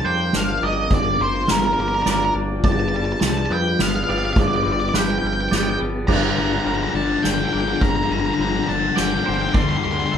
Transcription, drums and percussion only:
0.33 snare, ride
0.62 ride
0.90 kick, ride
1.48 snare, ride
2.06 snare, ride
2.64 kick, ride
3.21 snare, ride
3.79 snare, ride
4.07 ride
4.36 kick, ride
4.94 snare, ride
5.52 snare, ride
6.08 kick, crash
6.67 ride
7.24 snare, ride
7.54 ride
7.81 kick, ride
8.40 ride
8.97 snare, ride
9.54 kick, ride
10.13 ride

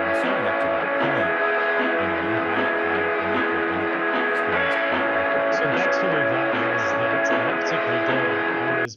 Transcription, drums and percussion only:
0.04 open hi-hat
0.23 snare, open hi-hat
0.42 open hi-hat
0.62 kick, open hi-hat
0.81 kick, open hi-hat
1.00 snare, open hi-hat
1.20 kick, open hi-hat
1.39 open hi-hat
1.59 open hi-hat
1.79 snare
1.98 open hi-hat
2.18 kick, open hi-hat
2.37 kick, open hi-hat
2.56 snare, open hi-hat
2.76 open hi-hat
2.94 kick, open hi-hat
3.15 open hi-hat
3.34 snare, open hi-hat
3.54 open hi-hat
3.74 kick, open hi-hat
3.93 kick, open hi-hat
4.13 snare, open hi-hat
4.33 open hi-hat
4.52 kick, crash
4.73 open hi-hat
4.92 snare, open hi-hat
5.13 open hi-hat
5.32 kick, open hi-hat
5.52 kick, open hi-hat
5.72 snare, open hi-hat
5.92 open hi-hat
6.12 kick, open hi-hat
6.32 open hi-hat
6.53 snare, open hi-hat
6.72 open hi-hat
6.91 kick, open hi-hat
7.11 kick, open hi-hat
7.31 snare, open hi-hat
7.49 kick, open hi-hat
7.69 open hi-hat
7.89 open hi-hat
8.08 snare, open hi-hat
8.29 open hi-hat
8.49 kick, open hi-hat
8.68 kick, open hi-hat

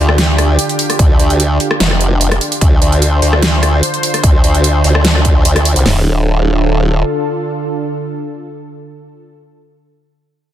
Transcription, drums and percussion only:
0.09 cross-stick
0.18 snare, closed hi-hat
0.38 cross-stick, closed hi-hat
0.59 closed hi-hat
0.69 closed hi-hat
0.79 open hi-hat
0.90 cross-stick, closed hi-hat
0.99 kick, closed hi-hat
1.20 closed hi-hat
1.30 closed hi-hat
1.40 closed hi-hat
1.60 open hi-hat
1.71 cross-stick
1.80 snare, closed hi-hat
1.91 cross-stick
2.01 closed hi-hat
2.21 closed hi-hat
2.32 cross-stick, closed hi-hat
2.41 open hi-hat
2.52 closed hi-hat
2.61 kick, closed hi-hat
2.82 closed hi-hat
2.92 closed hi-hat
3.02 closed hi-hat
3.22 open hi-hat
3.33 cross-stick
3.42 snare, closed hi-hat
3.63 cross-stick, closed hi-hat
3.83 closed hi-hat
3.94 closed hi-hat
4.03 open hi-hat
4.14 cross-stick, closed hi-hat
4.24 kick, closed hi-hat
4.44 closed hi-hat
4.55 closed hi-hat
4.64 closed hi-hat
4.84 open hi-hat
4.95 cross-stick
5.05 snare, closed hi-hat
5.15 cross-stick
5.25 kick, closed hi-hat
5.45 closed hi-hat
5.56 cross-stick, closed hi-hat
5.65 open hi-hat
5.76 closed hi-hat
5.86 snare, floor tom, open hi-hat

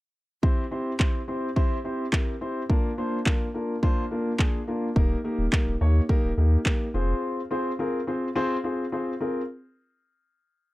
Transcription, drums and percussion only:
0.43 kick
1.00 kick, clap
1.56 kick
2.13 kick, clap
2.70 kick
3.26 kick, clap
3.83 kick
4.39 kick, clap
4.96 kick
5.53 kick, clap
6.09 kick
6.66 kick, clap

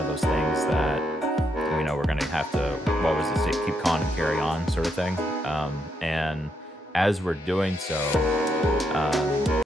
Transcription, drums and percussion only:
0.23 kick, high woodblock
0.56 cabasa
0.72 kick, high woodblock
1.22 cabasa, high woodblock
1.38 kick
1.71 high woodblock
1.88 cabasa
2.04 kick
2.21 cross-stick, snare, clap
2.37 high woodblock
2.54 kick, cabasa
2.87 kick, high woodblock
3.20 cabasa
3.36 kick, high woodblock
3.53 snare
3.85 snare, clap, cabasa, high woodblock
4.02 kick
4.35 high woodblock
4.51 cabasa
4.68 kick
4.85 cross-stick, snare, clap
5.01 high woodblock
5.17 cabasa
8.14 kick, closed hi-hat, high woodblock
8.47 closed hi-hat, cabasa
8.63 kick, high woodblock
8.80 snare, closed hi-hat
9.13 snare, clap, closed hi-hat, cabasa, high woodblock
9.46 kick, closed hi-hat

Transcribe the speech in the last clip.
of those things that we know we're going to have to what was the state keep con and carry on sort of thing. Um, and as we're doing so um,